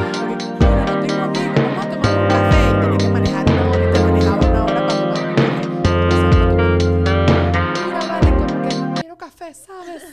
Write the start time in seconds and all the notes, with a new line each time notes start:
Already playing: F3 G3 A#3 D4 F4 G4 A#4 G5
0.14 closed hi-hat, tambourine
0.40 closed hi-hat, tambourine
0.60 G2 D#3 G3 A#3 C4 D#4 G4 C5 A#5, kick, closed hi-hat, tambourine
0.87 G3, closed hi-hat
1.08 G3, closed hi-hat, tambourine
1.34 A#3 C4 D#4 G4, closed hi-hat, tambourine
1.56 snare, closed hi-hat, tambourine
1.82 muted clean electric guitar stroke, closed hi-hat
2.04 G2 F3, closed hi-hat, tambourine
2.29 D#3 G3 A#3 C4 G4, closed hi-hat, tambourine
2.51 muted clean electric guitar stroke, kick, closed hi-hat, tambourine
2.77 muted clean electric guitar stroke
2.99 closed hi-hat, tambourine
3.25 muted slap bass stroke, closed hi-hat, tambourine
3.46 F2, snare, closed hi-hat, tambourine
3.72 A#3 C4 D#4 G4, closed hi-hat
3.93 D#3 F3 G#3 C4 D#4 F4 D#5, closed hi-hat, tambourine
4.21 closed hi-hat, tambourine
4.40 F2 D#3 F3 C4 F4, kick, closed hi-hat, tambourine
4.68 G3, closed hi-hat
4.90 closed hi-hat, tambourine
5.15 G#3 C4 D#4 G4, closed hi-hat, tambourine
5.37 snare, closed hi-hat, tambourine
5.62 muted clean electric guitar stroke, closed hi-hat
5.84 F2 F3 F5, closed hi-hat, tambourine
6.09 D#3 F3 C4 F4, closed hi-hat, tambourine
6.32 muted clean electric guitar stroke, kick, closed hi-hat, tambourine
6.58 A#3, muted clean electric guitar stroke
6.80 closed hi-hat, tambourine
7.06 G3, closed hi-hat, tambourine
7.28 snare, closed hi-hat, tambourine
7.53 F3 G#3 C4 D#4 F4, closed hi-hat
7.75 G3 C4 D#4 F4 C5 G5, closed hi-hat, tambourine
8.01 closed hi-hat, tambourine
8.21 D#2 D#3 G3 A#3 C4 F4, kick, closed hi-hat, tambourine
8.49 closed hi-hat
8.71 closed hi-hat, tambourine
8.96 G3 C4 D#4 G4, closed hi-hat, tambourine